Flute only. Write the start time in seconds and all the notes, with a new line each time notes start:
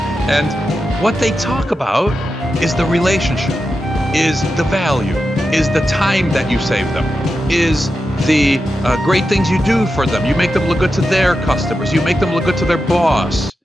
Already playing: A#5
0.17 G#5
0.31 G5
0.38 G#5
0.44 G5
0.68 F5
0.79 F5
1.14 D5
2.40 F5
2.56 D#5
2.72 F5
2.89 F5
3.06 D#5
3.20 F5
3.35 F5
3.51 D#5
3.66 F5
3.81 G5
5.14 C5
5.36 D#5
6.08 C5
6.31 G4
6.55 G4
8.90 A#5
9.14 G5
9.37 A#5
9.62 G5
9.83 F5
10.07 D#5
10.33 C5
11.02 D#5
11.16 F5
11.33 D#5
11.47 D#5
11.62 F5
11.79 D#5
11.95 D#5
12.09 F5
12.24 D#5
12.41 C5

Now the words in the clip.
and what they talk about is the relationship, is the value, is the time that you save them, is the uh, great things you do for them. You make them look good to their customers. You make them look good to their boss.